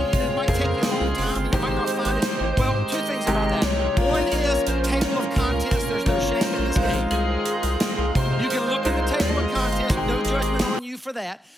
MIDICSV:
0, 0, Header, 1, 7, 480
1, 0, Start_track
1, 0, Key_signature, -4, "major"
1, 0, Tempo, 697674
1, 1051, Time_signature, 4, 2, 24, 8
1, 7424, End_track
2, 0, Start_track
2, 0, Title_t, "Analog synth pad"
2, 0, Program_c, 0, 89
2, 0, Note_on_c, 0, 56, 82
2, 0, Note_on_c, 0, 68, 69
2, 0, Note_on_c, 0, 77, 76
2, 0, Note_on_c, 0, 84, 90
2, 1023, Note_off_c, 0, 77, 0
2, 1031, Note_off_c, 0, 68, 0
2, 1052, Note_on_c, 0, 75, 71
2, 1052, Note_on_c, 0, 79, 69
2, 2703, Note_off_c, 0, 56, 0
2, 2703, Note_off_c, 0, 84, 0
2, 2714, Note_off_c, 0, 75, 0
2, 2715, Note_off_c, 0, 79, 0
2, 2731, Note_on_c, 0, 61, 78
2, 2731, Note_on_c, 0, 70, 84
2, 2731, Note_on_c, 0, 82, 92
2, 2732, Note_on_c, 0, 77, 73
2, 4631, Note_off_c, 0, 61, 0
2, 4632, Note_off_c, 0, 70, 0
2, 4632, Note_off_c, 0, 82, 0
2, 4652, Note_on_c, 0, 75, 74
2, 4653, Note_on_c, 0, 56, 86
2, 4653, Note_on_c, 0, 84, 92
2, 6783, Note_off_c, 0, 77, 0
2, 6812, Note_on_c, 0, 79, 65
2, 7424, Note_off_c, 0, 56, 0
2, 7424, Note_off_c, 0, 75, 0
2, 7424, Note_off_c, 0, 79, 0
2, 7424, Note_off_c, 0, 84, 0
2, 7424, End_track
3, 0, Start_track
3, 0, Title_t, "Lead electric guitar"
3, 0, Program_c, 1, 29
3, 0, Note_on_c, 1, 73, 111
3, 337, Note_off_c, 1, 73, 0
3, 340, Note_on_c, 1, 70, 94
3, 580, Note_on_c, 1, 68, 90
3, 582, Note_off_c, 1, 70, 0
3, 910, Note_off_c, 1, 68, 0
3, 1059, Note_on_c, 1, 72, 100
3, 1773, Note_off_c, 1, 72, 0
3, 1782, Note_on_c, 1, 72, 98
3, 2019, Note_on_c, 1, 75, 108
3, 2023, Note_off_c, 1, 72, 0
3, 2467, Note_off_c, 1, 75, 0
3, 2500, Note_on_c, 1, 73, 96
3, 2971, Note_off_c, 1, 73, 0
3, 2980, Note_on_c, 1, 73, 97
3, 3199, Note_off_c, 1, 73, 0
3, 3221, Note_on_c, 1, 72, 94
3, 3285, Note_off_c, 1, 72, 0
3, 3460, Note_on_c, 1, 73, 99
3, 3524, Note_off_c, 1, 73, 0
3, 3701, Note_on_c, 1, 70, 92
3, 4148, Note_off_c, 1, 70, 0
3, 4180, Note_on_c, 1, 73, 93
3, 4418, Note_off_c, 1, 73, 0
3, 4421, Note_on_c, 1, 72, 91
3, 4751, Note_off_c, 1, 72, 0
3, 4900, Note_on_c, 1, 68, 91
3, 5618, Note_on_c, 1, 72, 92
3, 5637, Note_off_c, 1, 68, 0
3, 6306, Note_off_c, 1, 72, 0
3, 6338, Note_on_c, 1, 75, 98
3, 6818, Note_on_c, 1, 68, 83
3, 6828, Note_off_c, 1, 75, 0
3, 7424, Note_off_c, 1, 68, 0
3, 7424, End_track
4, 0, Start_track
4, 0, Title_t, "Clean electric guitar"
4, 0, Program_c, 2, 27
4, 0, Note_on_c, 2, 56, 61
4, 0, Note_on_c, 2, 60, 63
4, 0, Note_on_c, 2, 65, 67
4, 87, Note_off_c, 2, 65, 0
4, 88, Note_off_c, 2, 56, 0
4, 91, Note_on_c, 2, 56, 90
4, 95, Note_on_c, 2, 65, 73
4, 208, Note_off_c, 2, 60, 0
4, 211, Note_on_c, 2, 60, 59
4, 328, Note_off_c, 2, 56, 0
4, 331, Note_on_c, 2, 56, 65
4, 442, Note_off_c, 2, 65, 0
4, 451, Note_on_c, 2, 65, 64
4, 568, Note_off_c, 2, 60, 0
4, 571, Note_on_c, 2, 60, 58
4, 683, Note_off_c, 2, 65, 0
4, 691, Note_on_c, 2, 65, 67
4, 807, Note_off_c, 2, 60, 0
4, 810, Note_on_c, 2, 60, 62
4, 922, Note_off_c, 2, 65, 0
4, 931, Note_on_c, 2, 65, 69
4, 1050, Note_on_c, 2, 51, 84
4, 1051, Note_off_c, 2, 65, 0
4, 1054, Note_on_c, 2, 67, 74
4, 1168, Note_off_c, 2, 60, 0
4, 1171, Note_on_c, 2, 60, 61
4, 1287, Note_off_c, 2, 56, 0
4, 1290, Note_on_c, 2, 56, 56
4, 1402, Note_off_c, 2, 67, 0
4, 1411, Note_on_c, 2, 67, 64
4, 1523, Note_off_c, 2, 60, 0
4, 1531, Note_on_c, 2, 60, 62
4, 1641, Note_off_c, 2, 67, 0
4, 1650, Note_on_c, 2, 67, 72
4, 1762, Note_off_c, 2, 60, 0
4, 1770, Note_on_c, 2, 60, 66
4, 1882, Note_off_c, 2, 67, 0
4, 1890, Note_on_c, 2, 67, 69
4, 2001, Note_off_c, 2, 51, 0
4, 2005, Note_off_c, 2, 67, 0
4, 2010, Note_on_c, 2, 51, 87
4, 2013, Note_on_c, 2, 67, 74
4, 2122, Note_off_c, 2, 60, 0
4, 2130, Note_on_c, 2, 60, 62
4, 2240, Note_off_c, 2, 56, 0
4, 2249, Note_on_c, 2, 56, 65
4, 2360, Note_off_c, 2, 67, 0
4, 2369, Note_on_c, 2, 67, 64
4, 2481, Note_off_c, 2, 60, 0
4, 2489, Note_on_c, 2, 60, 65
4, 2601, Note_off_c, 2, 67, 0
4, 2610, Note_on_c, 2, 67, 66
4, 2726, Note_off_c, 2, 56, 0
4, 2729, Note_on_c, 2, 58, 78
4, 2778, Note_off_c, 2, 51, 0
4, 2778, Note_off_c, 2, 60, 0
4, 2778, Note_off_c, 2, 67, 0
4, 2851, Note_on_c, 2, 65, 73
4, 2962, Note_off_c, 2, 58, 0
4, 2970, Note_on_c, 2, 58, 88
4, 2971, Note_off_c, 2, 65, 0
4, 2974, Note_on_c, 2, 65, 71
4, 3090, Note_on_c, 2, 61, 60
4, 3202, Note_off_c, 2, 58, 0
4, 3210, Note_on_c, 2, 58, 58
4, 3327, Note_off_c, 2, 65, 0
4, 3330, Note_on_c, 2, 65, 67
4, 3441, Note_off_c, 2, 61, 0
4, 3450, Note_on_c, 2, 61, 64
4, 3567, Note_off_c, 2, 65, 0
4, 3570, Note_on_c, 2, 65, 69
4, 3681, Note_off_c, 2, 61, 0
4, 3689, Note_on_c, 2, 61, 64
4, 3806, Note_off_c, 2, 65, 0
4, 3809, Note_on_c, 2, 65, 70
4, 3920, Note_off_c, 2, 58, 0
4, 3928, Note_on_c, 2, 58, 86
4, 3930, Note_off_c, 2, 65, 0
4, 3933, Note_on_c, 2, 65, 72
4, 4040, Note_off_c, 2, 61, 0
4, 4048, Note_on_c, 2, 61, 60
4, 4162, Note_off_c, 2, 58, 0
4, 4170, Note_on_c, 2, 58, 64
4, 4287, Note_off_c, 2, 65, 0
4, 4290, Note_on_c, 2, 65, 68
4, 4401, Note_off_c, 2, 61, 0
4, 4409, Note_on_c, 2, 61, 63
4, 4528, Note_off_c, 2, 65, 0
4, 4530, Note_on_c, 2, 65, 68
4, 4650, Note_on_c, 2, 51, 80
4, 4698, Note_off_c, 2, 58, 0
4, 4698, Note_off_c, 2, 61, 0
4, 4768, Note_off_c, 2, 65, 0
4, 4771, Note_on_c, 2, 65, 73
4, 4886, Note_off_c, 2, 65, 0
4, 4888, Note_off_c, 2, 51, 0
4, 4890, Note_on_c, 2, 51, 86
4, 4895, Note_on_c, 2, 65, 73
4, 5011, Note_on_c, 2, 60, 63
4, 5130, Note_on_c, 2, 56, 59
4, 5242, Note_off_c, 2, 65, 0
4, 5250, Note_on_c, 2, 65, 67
4, 5366, Note_off_c, 2, 60, 0
4, 5369, Note_on_c, 2, 60, 62
4, 5481, Note_off_c, 2, 65, 0
4, 5489, Note_on_c, 2, 65, 71
4, 5607, Note_off_c, 2, 60, 0
4, 5610, Note_on_c, 2, 60, 63
4, 5720, Note_off_c, 2, 65, 0
4, 5728, Note_on_c, 2, 65, 69
4, 5845, Note_off_c, 2, 65, 0
4, 5846, Note_off_c, 2, 51, 0
4, 5849, Note_on_c, 2, 51, 87
4, 5853, Note_on_c, 2, 65, 75
4, 5966, Note_off_c, 2, 60, 0
4, 5968, Note_on_c, 2, 60, 61
4, 6086, Note_off_c, 2, 56, 0
4, 6089, Note_on_c, 2, 56, 65
4, 6199, Note_off_c, 2, 65, 0
4, 6207, Note_on_c, 2, 65, 66
4, 6326, Note_off_c, 2, 60, 0
4, 6329, Note_on_c, 2, 60, 61
4, 6442, Note_off_c, 2, 65, 0
4, 6450, Note_on_c, 2, 65, 65
4, 6568, Note_off_c, 2, 60, 0
4, 6570, Note_on_c, 2, 60, 62
4, 6681, Note_off_c, 2, 65, 0
4, 6689, Note_on_c, 2, 65, 72
4, 6807, Note_off_c, 2, 51, 0
4, 6810, Note_off_c, 2, 65, 0
4, 6810, Note_on_c, 2, 51, 86
4, 6814, Note_on_c, 2, 67, 70
4, 6927, Note_off_c, 2, 60, 0
4, 6930, Note_on_c, 2, 60, 57
4, 7049, Note_off_c, 2, 56, 0
4, 7052, Note_on_c, 2, 56, 58
4, 7166, Note_off_c, 2, 67, 0
4, 7169, Note_on_c, 2, 67, 67
4, 7288, Note_off_c, 2, 60, 0
4, 7408, Note_off_c, 2, 67, 0
4, 7424, Note_off_c, 2, 51, 0
4, 7424, Note_off_c, 2, 56, 0
4, 7424, End_track
5, 0, Start_track
5, 0, Title_t, "Grand piano"
5, 0, Program_c, 3, 0
5, 0, Control_c, 3, 64, 127
5, 0, Note_on_c, 3, 49, 68
5, 0, Note_on_c, 3, 56, 70
5, 0, Note_on_c, 3, 65, 65
5, 0, Note_on_c, 3, 68, 83
5, 326, Note_on_c, 3, 60, 77
5, 329, Note_off_c, 3, 49, 0
5, 329, Note_on_c, 3, 49, 68
5, 331, Note_off_c, 3, 65, 0
5, 331, Note_on_c, 3, 65, 64
5, 335, Note_off_c, 3, 68, 0
5, 335, Note_on_c, 3, 68, 85
5, 999, Note_off_c, 3, 60, 0
5, 1000, Note_off_c, 3, 49, 0
5, 1001, Note_off_c, 3, 65, 0
5, 1003, Note_off_c, 3, 68, 0
5, 1046, Note_off_c, 3, 56, 0
5, 1046, Note_on_c, 3, 56, 71
5, 1049, Note_on_c, 3, 60, 66
5, 1052, Note_on_c, 3, 63, 69
5, 1055, Note_on_c, 3, 67, 81
5, 1061, Control_c, 3, 64, 0
5, 1184, Control_c, 3, 64, 127
5, 1942, Note_off_c, 3, 56, 0
5, 1943, Note_off_c, 3, 60, 0
5, 1945, Note_off_c, 3, 63, 0
5, 1946, Note_off_c, 3, 67, 0
5, 2246, Note_on_c, 3, 56, 77
5, 2249, Note_on_c, 3, 48, 67
5, 2252, Note_on_c, 3, 63, 70
5, 2255, Note_on_c, 3, 67, 85
5, 2727, Note_on_c, 3, 53, 80
5, 2728, Note_off_c, 3, 56, 0
5, 2730, Note_off_c, 3, 48, 0
5, 2730, Note_on_c, 3, 58, 75
5, 2731, Note_off_c, 3, 63, 0
5, 2732, Note_on_c, 3, 61, 70
5, 2733, Note_off_c, 3, 67, 0
5, 2735, Note_on_c, 3, 65, 91
5, 2738, Control_c, 3, 64, 0
5, 2866, Control_c, 3, 64, 127
5, 3622, Note_off_c, 3, 53, 0
5, 3624, Note_off_c, 3, 58, 0
5, 3625, Note_off_c, 3, 61, 0
5, 3626, Note_off_c, 3, 65, 0
5, 4166, Note_on_c, 3, 53, 75
5, 4168, Note_on_c, 3, 58, 66
5, 4171, Note_on_c, 3, 61, 72
5, 4174, Note_on_c, 3, 65, 85
5, 4645, Note_off_c, 3, 65, 0
5, 4647, Note_on_c, 3, 56, 80
5, 4648, Note_off_c, 3, 53, 0
5, 4649, Note_off_c, 3, 58, 0
5, 4649, Note_on_c, 3, 60, 74
5, 4651, Note_off_c, 3, 61, 0
5, 4652, Note_on_c, 3, 63, 74
5, 4655, Note_on_c, 3, 65, 94
5, 4658, Control_c, 3, 64, 0
5, 4766, Control_c, 3, 64, 127
5, 5542, Note_off_c, 3, 56, 0
5, 5544, Note_off_c, 3, 60, 0
5, 5545, Note_off_c, 3, 63, 0
5, 5546, Note_off_c, 3, 65, 0
5, 6087, Note_on_c, 3, 56, 75
5, 6090, Note_on_c, 3, 60, 67
5, 6093, Note_on_c, 3, 63, 69
5, 6096, Note_on_c, 3, 65, 86
5, 6759, Note_off_c, 3, 56, 0
5, 6761, Note_off_c, 3, 60, 0
5, 6762, Note_off_c, 3, 63, 0
5, 6763, Note_off_c, 3, 65, 0
5, 6807, Note_on_c, 3, 56, 72
5, 6810, Note_on_c, 3, 60, 67
5, 6813, Note_on_c, 3, 63, 68
5, 6815, Note_on_c, 3, 66, 64
5, 6818, Control_c, 3, 64, 0
5, 6858, Note_off_c, 3, 66, 0
5, 6861, Note_on_c, 3, 79, 83
5, 6946, Control_c, 3, 64, 127
5, 7424, Note_off_c, 3, 56, 0
5, 7424, Note_off_c, 3, 60, 0
5, 7424, Note_off_c, 3, 63, 0
5, 7424, Note_off_c, 3, 79, 0
5, 7424, End_track
6, 0, Start_track
6, 0, Title_t, "Analog synth bass"
6, 0, Program_c, 4, 38
6, 330, Note_on_c, 4, 41, 97
6, 510, Note_off_c, 4, 41, 0
6, 692, Note_on_c, 4, 36, 85
6, 781, Note_off_c, 4, 36, 0
6, 813, Note_on_c, 4, 29, 81
6, 902, Note_off_c, 4, 29, 0
6, 932, Note_on_c, 4, 31, 86
6, 1021, Note_off_c, 4, 31, 0
6, 1051, Note_on_c, 4, 32, 112
6, 1231, Note_off_c, 4, 32, 0
6, 1412, Note_on_c, 4, 32, 93
6, 1501, Note_off_c, 4, 32, 0
6, 1652, Note_on_c, 4, 32, 94
6, 1741, Note_off_c, 4, 32, 0
6, 1770, Note_on_c, 4, 44, 97
6, 1950, Note_off_c, 4, 44, 0
6, 2252, Note_on_c, 4, 32, 89
6, 2431, Note_off_c, 4, 32, 0
6, 2493, Note_on_c, 4, 36, 85
6, 2672, Note_off_c, 4, 36, 0
6, 2731, Note_on_c, 4, 34, 92
6, 2911, Note_off_c, 4, 34, 0
6, 2971, Note_on_c, 4, 34, 106
6, 3151, Note_off_c, 4, 34, 0
6, 3212, Note_on_c, 4, 34, 100
6, 3481, Note_off_c, 4, 34, 0
6, 3689, Note_on_c, 4, 37, 91
6, 3869, Note_off_c, 4, 37, 0
6, 4170, Note_on_c, 4, 32, 96
6, 4350, Note_off_c, 4, 32, 0
6, 4531, Note_on_c, 4, 34, 91
6, 4621, Note_off_c, 4, 34, 0
6, 4651, Note_on_c, 4, 36, 99
6, 4741, Note_off_c, 4, 36, 0
6, 4771, Note_on_c, 4, 34, 92
6, 4861, Note_off_c, 4, 34, 0
6, 4891, Note_on_c, 4, 36, 107
6, 5071, Note_off_c, 4, 36, 0
6, 5251, Note_on_c, 4, 36, 97
6, 5341, Note_off_c, 4, 36, 0
6, 5491, Note_on_c, 4, 36, 98
6, 5581, Note_off_c, 4, 36, 0
6, 5609, Note_on_c, 4, 48, 99
6, 5790, Note_off_c, 4, 48, 0
6, 6091, Note_on_c, 4, 36, 93
6, 6271, Note_off_c, 4, 36, 0
6, 6332, Note_on_c, 4, 39, 88
6, 6511, Note_off_c, 4, 39, 0
6, 6573, Note_on_c, 4, 31, 96
6, 6752, Note_off_c, 4, 31, 0
6, 6811, Note_on_c, 4, 32, 104
6, 6991, Note_off_c, 4, 32, 0
6, 7052, Note_on_c, 4, 32, 102
6, 7321, Note_off_c, 4, 32, 0
6, 7424, End_track
7, 0, Start_track
7, 0, Title_t, "Drums"
7, 90, Note_on_c, 9, 36, 96
7, 90, Note_on_c, 9, 42, 88
7, 159, Note_off_c, 9, 36, 0
7, 159, Note_off_c, 9, 42, 0
7, 330, Note_on_c, 9, 42, 68
7, 331, Note_on_c, 9, 36, 93
7, 399, Note_off_c, 9, 42, 0
7, 400, Note_off_c, 9, 36, 0
7, 570, Note_on_c, 9, 38, 102
7, 570, Note_on_c, 9, 42, 87
7, 572, Note_on_c, 9, 54, 70
7, 638, Note_off_c, 9, 42, 0
7, 639, Note_off_c, 9, 38, 0
7, 640, Note_off_c, 9, 54, 0
7, 813, Note_on_c, 9, 46, 74
7, 881, Note_off_c, 9, 46, 0
7, 932, Note_on_c, 9, 42, 47
7, 1001, Note_off_c, 9, 42, 0
7, 1051, Note_on_c, 9, 36, 109
7, 1051, Note_on_c, 9, 42, 80
7, 1120, Note_off_c, 9, 36, 0
7, 1120, Note_off_c, 9, 42, 0
7, 1290, Note_on_c, 9, 42, 88
7, 1359, Note_off_c, 9, 42, 0
7, 1411, Note_on_c, 9, 42, 63
7, 1480, Note_off_c, 9, 42, 0
7, 1528, Note_on_c, 9, 42, 95
7, 1528, Note_on_c, 9, 54, 61
7, 1531, Note_on_c, 9, 38, 109
7, 1597, Note_off_c, 9, 42, 0
7, 1597, Note_off_c, 9, 54, 0
7, 1600, Note_off_c, 9, 38, 0
7, 1769, Note_on_c, 9, 36, 94
7, 1772, Note_on_c, 9, 42, 71
7, 1838, Note_off_c, 9, 36, 0
7, 1841, Note_off_c, 9, 42, 0
7, 2010, Note_on_c, 9, 42, 92
7, 2079, Note_off_c, 9, 42, 0
7, 2250, Note_on_c, 9, 42, 70
7, 2319, Note_off_c, 9, 42, 0
7, 2490, Note_on_c, 9, 38, 109
7, 2490, Note_on_c, 9, 42, 84
7, 2492, Note_on_c, 9, 54, 69
7, 2558, Note_off_c, 9, 42, 0
7, 2559, Note_off_c, 9, 38, 0
7, 2560, Note_off_c, 9, 54, 0
7, 2730, Note_on_c, 9, 36, 117
7, 2731, Note_on_c, 9, 49, 72
7, 2799, Note_off_c, 9, 36, 0
7, 2799, Note_off_c, 9, 49, 0
7, 2851, Note_on_c, 9, 42, 49
7, 2920, Note_off_c, 9, 42, 0
7, 2970, Note_on_c, 9, 42, 81
7, 3038, Note_off_c, 9, 42, 0
7, 3210, Note_on_c, 9, 42, 87
7, 3279, Note_off_c, 9, 42, 0
7, 3332, Note_on_c, 9, 42, 62
7, 3401, Note_off_c, 9, 42, 0
7, 3449, Note_on_c, 9, 42, 87
7, 3449, Note_on_c, 9, 54, 59
7, 3452, Note_on_c, 9, 38, 117
7, 3517, Note_off_c, 9, 42, 0
7, 3517, Note_off_c, 9, 54, 0
7, 3520, Note_off_c, 9, 38, 0
7, 3689, Note_on_c, 9, 36, 88
7, 3692, Note_on_c, 9, 42, 67
7, 3758, Note_off_c, 9, 36, 0
7, 3761, Note_off_c, 9, 42, 0
7, 3930, Note_on_c, 9, 36, 104
7, 3931, Note_on_c, 9, 42, 96
7, 3999, Note_off_c, 9, 36, 0
7, 3999, Note_off_c, 9, 42, 0
7, 4170, Note_on_c, 9, 42, 73
7, 4171, Note_on_c, 9, 36, 94
7, 4239, Note_off_c, 9, 42, 0
7, 4240, Note_off_c, 9, 36, 0
7, 4411, Note_on_c, 9, 38, 113
7, 4411, Note_on_c, 9, 42, 90
7, 4413, Note_on_c, 9, 54, 73
7, 4479, Note_off_c, 9, 42, 0
7, 4480, Note_off_c, 9, 38, 0
7, 4481, Note_off_c, 9, 54, 0
7, 4651, Note_on_c, 9, 36, 109
7, 4652, Note_on_c, 9, 46, 72
7, 4720, Note_off_c, 9, 36, 0
7, 4721, Note_off_c, 9, 46, 0
7, 4771, Note_on_c, 9, 42, 46
7, 4840, Note_off_c, 9, 42, 0
7, 4890, Note_on_c, 9, 42, 83
7, 4959, Note_off_c, 9, 42, 0
7, 5129, Note_on_c, 9, 42, 88
7, 5198, Note_off_c, 9, 42, 0
7, 5250, Note_on_c, 9, 42, 65
7, 5319, Note_off_c, 9, 42, 0
7, 5368, Note_on_c, 9, 42, 86
7, 5368, Note_on_c, 9, 54, 65
7, 5371, Note_on_c, 9, 38, 109
7, 5437, Note_off_c, 9, 42, 0
7, 5437, Note_off_c, 9, 54, 0
7, 5440, Note_off_c, 9, 38, 0
7, 5609, Note_on_c, 9, 36, 93
7, 5612, Note_on_c, 9, 42, 69
7, 5678, Note_off_c, 9, 36, 0
7, 5681, Note_off_c, 9, 42, 0
7, 5850, Note_on_c, 9, 42, 93
7, 5919, Note_off_c, 9, 42, 0
7, 6090, Note_on_c, 9, 42, 67
7, 6158, Note_off_c, 9, 42, 0
7, 6329, Note_on_c, 9, 38, 114
7, 6329, Note_on_c, 9, 42, 86
7, 6331, Note_on_c, 9, 54, 70
7, 6397, Note_off_c, 9, 42, 0
7, 6398, Note_off_c, 9, 38, 0
7, 6400, Note_off_c, 9, 54, 0
7, 6572, Note_on_c, 9, 46, 74
7, 6641, Note_off_c, 9, 46, 0
7, 6691, Note_on_c, 9, 42, 49
7, 6759, Note_off_c, 9, 42, 0
7, 6809, Note_on_c, 9, 42, 82
7, 6810, Note_on_c, 9, 36, 115
7, 6878, Note_off_c, 9, 42, 0
7, 6879, Note_off_c, 9, 36, 0
7, 7049, Note_on_c, 9, 42, 86
7, 7118, Note_off_c, 9, 42, 0
7, 7171, Note_on_c, 9, 42, 66
7, 7240, Note_off_c, 9, 42, 0
7, 7288, Note_on_c, 9, 42, 91
7, 7288, Note_on_c, 9, 54, 63
7, 7291, Note_on_c, 9, 38, 115
7, 7357, Note_off_c, 9, 42, 0
7, 7357, Note_off_c, 9, 54, 0
7, 7360, Note_off_c, 9, 38, 0
7, 7424, End_track
0, 0, End_of_file